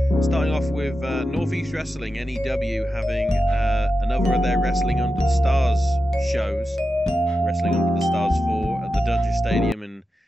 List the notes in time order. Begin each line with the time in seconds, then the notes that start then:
Already playing: C#2 C#5
0.10 F3 B3 C#4 D#4
0.16 G#4
1.08 C#4 D#4 F4 G#4
1.36 G#1
2.36 C#5
3.02 D#5
3.29 F#1 F5
4.19 F#3 A#3
4.24 F3 C#4 F#5
4.30 G#4
4.89 C#2
5.18 C#2 F4 A#4 F5
6.13 C#5
6.78 D#5
7.06 F2 F5
7.65 F3 G#3
7.71 C4 D#4 F5
7.77 G4
8.01 G5
8.30 D#2
8.62 C2
8.94 A#1 F5
9.51 F3 A#3
9.56 C4 D4
9.62 G#4